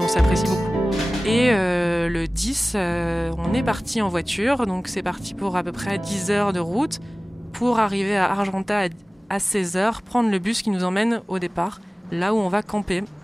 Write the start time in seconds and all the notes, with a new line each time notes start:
Already playing: A2 G3 A3 C4 E4 G4 A4
0.19 A2 E3 G3 C4 E4, kick
0.45 tambourine
0.73 E3 G3 C4 E4
0.99 snare
1.13 snare
1.26 A2 E3 A3 C4 E4
1.81 A2 E3
2.07 A2 E3
2.61 A2 E3
2.89 A2 E3
3.44 A2 E3 A3 C4 E4
3.72 A2
4.01 A2 E3
4.29 A2 E3
4.87 A2 E3
5.18 A2 E3
5.74 A2
5.81 E3
5.86 A3
5.91 C4
5.95 E4